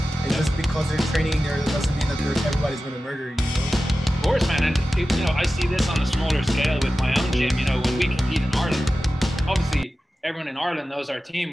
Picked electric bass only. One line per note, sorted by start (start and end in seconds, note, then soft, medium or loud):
0.12 0.25 E1 medium
0.29 0.42 E1 medium
0.47 0.59 E1 medium
0.64 0.77 E1 loud
0.81 0.94 E1 medium
0.98 1.11 E1 loud
1.15 1.28 E1 medium
1.32 1.45 E1 medium
1.50 1.62 E1 medium
1.67 1.79 B1 loud
1.84 1.96 E1 medium
2.01 2.14 E1 loud
2.19 2.31 D2 medium
2.36 2.48 E1 loud
2.53 2.65 E1 medium
3.38 3.51 E1 loud
3.56 3.68 E1 medium
3.73 3.85 E1 medium
3.90 4.02 E1 medium
4.07 4.19 E1 loud
4.24 4.37 E1 medium
4.41 4.54 E1 medium
4.58 4.71 E2 medium
4.75 4.88 E1 loud
4.93 5.05 E1 medium
5.10 5.22 E2 loud
5.27 5.39 E1 loud
5.45 5.57 E1 medium
5.62 5.74 E1 medium
5.79 5.91 E1 loud
5.96 6.08 B1 loud
6.13 6.26 B1 medium
6.30 6.42 B1 medium
6.47 6.60 B1 loud
6.64 6.77 B1 loud
6.82 6.94 B1 loud
6.98 7.11 B1 medium
7.16 7.28 B1 loud
7.33 7.45 B2 medium
7.51 7.63 B1 loud
7.67 7.80 B1 medium
7.85 7.97 B2 loud
8.02 8.14 B1 medium
8.19 8.31 B1 loud
8.36 8.48 B1 medium
8.53 8.66 B1 loud
8.70 8.82 D2 medium
8.87 9.00 E1 loud
9.04 9.17 E1 medium
9.22 9.34 E1 medium
9.39 9.51 E1 medium
9.56 9.68 E1 loud
9.73 9.83 E1 medium